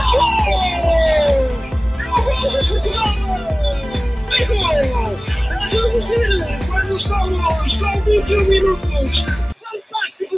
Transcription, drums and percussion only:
0.17 open hi-hat
0.28 closed hi-hat
0.39 kick, snare, closed hi-hat
0.61 open hi-hat
0.72 closed hi-hat
0.83 kick, closed hi-hat
1.05 open hi-hat
1.28 kick, snare, closed hi-hat
1.39 cross-stick
1.50 cross-stick, open hi-hat
1.61 closed hi-hat
1.72 kick, closed hi-hat
1.94 open hi-hat
2.05 closed hi-hat
2.17 kick, snare, closed hi-hat
2.28 cross-stick
2.39 open hi-hat
2.50 closed hi-hat
2.61 kick, closed hi-hat
2.83 open hi-hat
2.94 cross-stick, snare, closed hi-hat
3.05 kick, snare, closed hi-hat
3.17 cross-stick
3.28 open hi-hat
3.39 closed hi-hat
3.50 kick, closed hi-hat, shaker
3.61 shaker
3.72 open hi-hat, shaker
3.83 closed hi-hat, shaker
3.94 kick, snare, closed hi-hat, shaker
4.17 open hi-hat, shaker
4.27 closed hi-hat, shaker
4.39 kick, closed hi-hat, shaker
4.49 shaker
4.61 open hi-hat, shaker
4.72 closed hi-hat, shaker
4.83 kick, snare, closed hi-hat, shaker
4.94 cross-stick
5.05 cross-stick, open hi-hat, shaker
5.16 closed hi-hat, shaker
5.28 kick, closed hi-hat, shaker
5.39 shaker
5.50 open hi-hat, shaker
5.61 closed hi-hat, shaker
5.72 kick, snare, closed hi-hat, shaker
5.83 cross-stick
5.94 open hi-hat, shaker
6.05 closed hi-hat, shaker
6.16 kick, closed hi-hat, shaker
6.27 shaker
6.39 open hi-hat, shaker
6.50 cross-stick, snare, closed hi-hat, shaker
6.61 kick, snare, closed hi-hat, shaker
6.72 cross-stick
6.83 open hi-hat, shaker
6.94 closed hi-hat, shaker
7.05 kick, closed hi-hat, shaker
7.17 shaker
7.27 open hi-hat, shaker
7.39 closed hi-hat, shaker
7.50 kick, snare, closed hi-hat, shaker
7.72 open hi-hat, shaker
7.83 closed hi-hat, shaker
7.94 kick, closed hi-hat, shaker
8.05 shaker
8.16 open hi-hat, shaker
8.27 closed hi-hat, shaker
8.39 kick, snare, closed hi-hat, shaker
8.50 cross-stick
8.61 cross-stick, open hi-hat, shaker
8.72 closed hi-hat, shaker
8.83 kick, closed hi-hat, shaker
8.94 shaker
9.05 open hi-hat, shaker
9.17 closed hi-hat, shaker
9.28 kick, snare, closed hi-hat, shaker
9.39 cross-stick

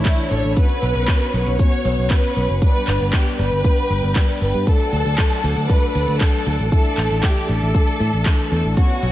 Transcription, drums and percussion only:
0.05 kick, clap, closed hi-hat
0.18 closed hi-hat
0.31 closed hi-hat
0.44 closed hi-hat
0.57 kick, closed hi-hat
0.69 closed hi-hat
0.82 open hi-hat
0.95 closed hi-hat
1.08 kick, clap, closed hi-hat
1.21 closed hi-hat
1.34 open hi-hat
1.46 closed hi-hat
1.59 kick, closed hi-hat
1.72 closed hi-hat
1.85 open hi-hat
1.98 closed hi-hat
2.10 kick, clap, closed hi-hat
2.23 closed hi-hat
2.36 open hi-hat
2.49 closed hi-hat
2.62 kick, closed hi-hat
2.75 closed hi-hat
2.87 clap, open hi-hat
3.00 closed hi-hat
3.13 kick, clap, closed hi-hat
3.26 closed hi-hat
3.39 open hi-hat
3.52 closed hi-hat
3.64 kick, closed hi-hat
3.77 closed hi-hat
3.90 open hi-hat
4.03 closed hi-hat
4.16 kick, clap, closed hi-hat
4.29 closed hi-hat
4.41 open hi-hat
4.54 closed hi-hat
4.67 kick, closed hi-hat
4.80 closed hi-hat
4.93 open hi-hat
5.05 closed hi-hat
5.18 kick, clap, closed hi-hat
5.31 closed hi-hat
5.44 open hi-hat
5.57 closed hi-hat
5.69 kick, closed hi-hat
5.82 closed hi-hat
5.95 open hi-hat
6.08 closed hi-hat
6.21 kick, clap, closed hi-hat
6.34 closed hi-hat
6.46 open hi-hat
6.59 closed hi-hat
6.72 kick, closed hi-hat
6.85 closed hi-hat
6.98 clap, open hi-hat
7.10 closed hi-hat
7.23 kick, clap, closed hi-hat
7.36 closed hi-hat
7.49 open hi-hat
7.62 closed hi-hat
7.75 kick, closed hi-hat
7.87 open hi-hat
8.00 open hi-hat
8.13 closed hi-hat
8.26 kick, clap, closed hi-hat
8.39 closed hi-hat
8.51 open hi-hat
8.64 closed hi-hat
8.77 kick, closed hi-hat
8.90 closed hi-hat
9.03 open hi-hat

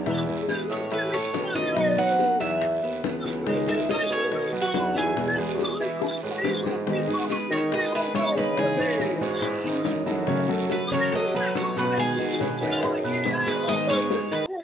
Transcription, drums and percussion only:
0.06 high bongo, long guiro
0.27 high bongo
0.49 high bongo, short guiro
0.70 high bongo, short guiro
0.91 high bongo, long guiro
1.13 high bongo
1.33 high bongo, low bongo, short guiro
1.55 short guiro
1.76 high bongo, long guiro
2.19 high bongo, short guiro
2.40 high bongo, short guiro
2.62 high bongo, long guiro
2.83 high bongo
3.04 high bongo, low bongo, short guiro
3.25 high bongo, short guiro
3.47 high bongo, long guiro
3.68 high bongo
3.89 high bongo, short guiro
4.11 high bongo, short guiro
4.32 high bongo, long guiro
4.53 high bongo
4.74 high bongo, low bongo, short guiro
4.96 short guiro
5.17 high bongo, long guiro
5.59 high bongo, short guiro
5.81 high bongo, short guiro
6.02 high bongo, long guiro
6.44 low bongo, short guiro
6.66 low bongo, short guiro
6.87 high bongo, long guiro
7.30 high bongo, short guiro
7.51 high bongo, short guiro
7.72 high bongo, long guiro
7.94 high bongo
8.15 high bongo, low bongo, short guiro
8.36 high bongo, short guiro
8.57 high bongo, long guiro
9.00 high bongo, short guiro
9.21 high bongo, short guiro
9.42 high bongo, long guiro
9.64 high bongo
9.85 high bongo, low bongo, short guiro
10.06 high bongo, short guiro
10.27 high bongo, long guiro
10.70 high bongo, short guiro
10.91 high bongo, short guiro
11.12 high bongo, long guiro
11.34 high bongo
11.55 high bongo, low bongo, short guiro
11.76 high bongo, short guiro
11.97 high bongo, long guiro
12.40 high bongo, short guiro
12.61 high bongo, short guiro
12.83 high bongo, long guiro
13.04 high bongo
13.26 high bongo, low bongo, short guiro
13.47 high bongo, short guiro
13.68 high bongo, long guiro
14.11 high bongo, short guiro
14.31 high bongo, short guiro

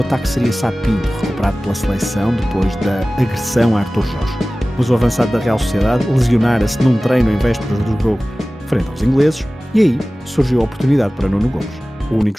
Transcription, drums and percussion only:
0.05 ride
0.25 kick, ride
0.44 snare, ride
0.64 ride
0.84 kick, ride
1.03 kick, ride
1.23 snare, ride
1.43 kick, open hi-hat, ride
1.64 hi-hat pedal, ride
1.83 kick, ride
2.02 snare, ride
2.23 ride
2.42 kick, ride
2.62 kick, ride
2.81 snare, ride
3.01 kick, ride
3.22 ride
3.42 ride
3.61 snare, ride
3.81 ride
4.01 kick, ride
4.21 kick, ride
4.41 snare, ride
4.61 kick, ride
4.81 ride
5.01 kick, ride
5.21 snare, ride
5.40 snare, ride
5.61 kick, ride
5.81 kick, ride
6.00 snare, ride
6.21 kick, ride
6.41 ride
6.61 kick, ride
6.80 snare, ride
7.00 ride
7.20 kick, ride
7.40 kick, ride
7.60 snare
7.70 high tom
7.80 mid tom
7.90 floor tom
8.00 kick, closed hi-hat
8.20 kick, closed hi-hat
8.39 snare, closed hi-hat
8.60 closed hi-hat
8.80 kick, closed hi-hat
9.00 kick, closed hi-hat
9.20 snare, closed hi-hat
9.40 kick, closed hi-hat
9.60 closed hi-hat
9.81 closed hi-hat
10.00 snare, closed hi-hat
10.20 snare, closed hi-hat
10.40 kick, closed hi-hat
10.60 kick, closed hi-hat
10.80 snare, closed hi-hat
11.00 closed hi-hat
11.20 kick, closed hi-hat
11.41 kick, closed hi-hat
11.60 snare, closed hi-hat
11.81 closed hi-hat
12.00 kick, closed hi-hat

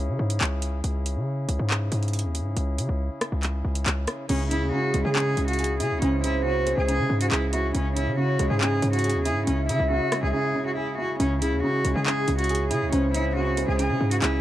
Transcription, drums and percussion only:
0.30 closed hi-hat
0.41 clap, closed hi-hat
0.62 closed hi-hat
0.84 closed hi-hat
1.06 closed hi-hat
1.49 closed hi-hat
1.70 clap
1.92 closed hi-hat
2.03 closed hi-hat
2.08 closed hi-hat
2.13 closed hi-hat
2.19 closed hi-hat
2.35 closed hi-hat
2.57 closed hi-hat
2.78 closed hi-hat
3.21 cross-stick, closed hi-hat
3.43 clap, closed hi-hat
3.75 closed hi-hat
3.86 clap, closed hi-hat
4.07 cross-stick, closed hi-hat
4.29 closed hi-hat, crash
4.51 closed hi-hat
4.94 closed hi-hat
5.16 clap
5.37 closed hi-hat
5.48 closed hi-hat
5.53 closed hi-hat
5.59 closed hi-hat
5.64 closed hi-hat
5.80 closed hi-hat
6.02 closed hi-hat
6.24 closed hi-hat
6.67 closed hi-hat
6.89 closed hi-hat
7.21 closed hi-hat
7.31 clap, closed hi-hat
7.53 closed hi-hat
7.75 closed hi-hat
7.97 closed hi-hat
8.39 closed hi-hat
8.61 clap
8.82 closed hi-hat
8.93 closed hi-hat
8.99 closed hi-hat
9.04 closed hi-hat
9.10 closed hi-hat
9.25 closed hi-hat
9.47 closed hi-hat
9.69 closed hi-hat
10.12 cross-stick, closed hi-hat
11.20 closed hi-hat
11.42 closed hi-hat
11.85 closed hi-hat
12.06 clap
12.28 closed hi-hat
12.39 closed hi-hat
12.44 closed hi-hat
12.49 closed hi-hat
12.55 closed hi-hat
12.71 closed hi-hat
12.93 closed hi-hat
13.14 closed hi-hat
13.57 closed hi-hat
13.79 closed hi-hat
14.11 closed hi-hat
14.22 clap, closed hi-hat

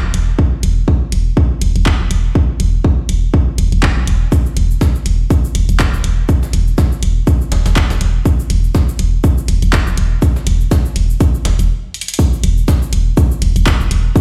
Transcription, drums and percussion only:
0.14 closed hi-hat
0.39 kick
0.63 closed hi-hat
0.88 kick
1.12 closed hi-hat
1.37 kick
1.61 closed hi-hat
1.76 closed hi-hat
1.86 kick, clap
2.11 closed hi-hat
2.35 kick
2.60 closed hi-hat
2.84 kick
3.09 closed hi-hat
3.34 kick
3.58 closed hi-hat
3.72 closed hi-hat
3.83 kick, clap
4.07 closed hi-hat
4.32 kick, closed hi-hat, shaker
4.46 shaker
4.57 closed hi-hat
4.71 shaker
4.81 kick, snare, closed hi-hat, shaker
4.95 shaker
5.06 closed hi-hat
5.30 kick, closed hi-hat, shaker
5.44 shaker
5.55 closed hi-hat
5.69 closed hi-hat, shaker
5.80 kick, snare, clap, closed hi-hat, shaker
5.94 shaker
6.04 closed hi-hat
6.29 kick, closed hi-hat, shaker
6.43 snare, shaker
6.53 closed hi-hat
6.67 shaker
6.78 kick, snare, closed hi-hat, shaker
6.92 shaker
7.03 closed hi-hat
7.27 kick, closed hi-hat, shaker
7.41 shaker
7.52 snare, closed hi-hat
7.66 snare, closed hi-hat, shaker
7.76 kick, snare, clap, closed hi-hat, shaker
7.90 snare, closed hi-hat, shaker
8.01 snare, closed hi-hat
8.25 kick, closed hi-hat, shaker
8.40 shaker
8.50 closed hi-hat
8.64 shaker
8.75 kick, snare, closed hi-hat, shaker
8.89 shaker
8.99 closed hi-hat
9.24 kick, closed hi-hat, shaker
9.38 shaker
9.48 closed hi-hat
9.62 closed hi-hat, shaker
9.73 kick, snare, clap, closed hi-hat, shaker
9.87 shaker
9.97 closed hi-hat
10.22 kick, closed hi-hat, shaker
10.36 snare, shaker
10.47 closed hi-hat
10.61 shaker
10.71 kick, snare, closed hi-hat, shaker
10.85 shaker
10.96 closed hi-hat
11.10 shaker
11.20 kick, closed hi-hat, shaker
11.35 shaker
11.45 snare, closed hi-hat
11.59 closed hi-hat, shaker
11.94 closed hi-hat
12.01 closed hi-hat
12.08 closed hi-hat
12.14 closed hi-hat
12.19 kick, closed hi-hat, shaker
12.33 shaker
12.44 closed hi-hat
12.58 shaker
12.68 kick, snare, closed hi-hat, shaker
12.82 shaker
12.93 closed hi-hat
13.17 kick, closed hi-hat, shaker
13.31 shaker
13.42 closed hi-hat
13.56 closed hi-hat, shaker
13.66 kick, snare, clap, closed hi-hat, shaker
13.80 shaker
13.91 closed hi-hat
14.16 kick, closed hi-hat, shaker

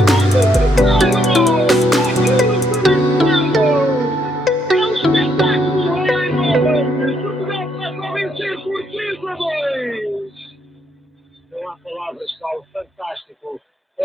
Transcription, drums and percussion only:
0.08 snare, closed hi-hat
0.20 closed hi-hat
0.31 closed hi-hat
0.42 closed hi-hat
0.54 closed hi-hat
0.78 closed hi-hat
1.01 closed hi-hat
1.12 closed hi-hat
1.24 closed hi-hat
1.35 closed hi-hat
1.47 closed hi-hat
1.70 snare, open hi-hat
1.82 closed hi-hat
1.93 snare, closed hi-hat
2.05 closed hi-hat
2.16 closed hi-hat
2.27 closed hi-hat
2.39 closed hi-hat
2.62 closed hi-hat
2.74 closed hi-hat

